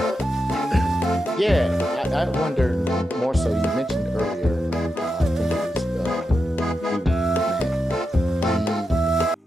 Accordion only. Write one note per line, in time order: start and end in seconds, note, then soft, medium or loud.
0.49 0.64 A3 medium
0.49 0.64 C4 medium
0.49 0.64 F4 medium
0.49 0.64 A4 medium
1.00 1.15 A3 medium
1.00 1.15 C4 medium
1.00 1.16 F4 medium
1.00 1.16 A4 medium
1.25 1.39 A3 medium
1.25 1.40 C4 soft
1.25 1.40 F4 medium
1.25 1.40 A4 medium
1.79 1.94 A3 medium
1.79 1.94 C4 soft
1.79 1.94 F4 medium
1.79 1.95 A4 medium
2.32 2.48 A3 medium
2.32 2.48 C4 medium
2.32 2.48 F4 soft
2.32 2.48 A4 medium
2.86 3.01 A3 medium
2.86 3.01 C4 medium
2.86 3.01 F4 medium
2.86 3.01 A4 medium
3.09 3.24 A3 medium
3.09 3.25 C4 medium
3.09 3.25 F4 soft
3.09 3.25 A4 medium
3.62 3.78 G#3 medium
3.62 3.79 B3 medium
3.62 3.79 E4 medium
3.62 3.79 G#4 medium
4.16 4.32 G#3 medium
4.16 4.32 B3 medium
4.16 4.33 E4 medium
4.16 4.33 G#4 medium
4.70 4.85 G#3 medium
4.70 4.85 B3 medium
4.70 4.86 E4 medium
4.70 4.86 G#4 medium
4.94 5.09 G#3 soft
4.94 5.09 B3 medium
4.94 5.10 E4 medium
4.94 5.10 G#4 medium
5.49 5.64 G#3 medium
5.49 5.64 B3 medium
5.49 5.64 E4 medium
5.49 5.65 G#4 medium
6.04 6.19 G#3 medium
6.04 6.19 B3 medium
6.04 6.19 E4 medium
6.04 6.19 G#4 medium
6.57 6.71 G#3 medium
6.57 6.72 B3 medium
6.57 6.72 E4 medium
6.57 6.72 G#4 medium
6.81 6.95 G#3 medium
6.81 6.96 B3 soft
6.81 6.96 E4 medium
6.81 6.96 G#4 medium
7.36 7.50 A3 medium
7.36 7.50 C4 medium
7.36 7.50 F4 medium
7.36 7.51 A4 medium
7.88 8.03 A3 medium
7.88 8.04 C4 medium
7.88 8.04 F4 medium
7.88 8.04 A4 medium
8.41 8.55 A3 medium
8.41 8.56 C4 medium
8.41 8.56 F4 medium
8.41 8.56 A4 medium
8.64 8.79 A3 medium
8.64 8.79 C4 medium
8.64 8.80 F4 medium
8.64 8.80 A4 medium
9.17 9.33 G#3 medium
9.17 9.33 B3 medium
9.17 9.33 E4 medium
9.17 9.34 G#4 medium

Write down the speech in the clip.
uh, getting to Yeah, I, I wondered more so. You mentioned earlier, uh, I think it was uh, you, Matt. The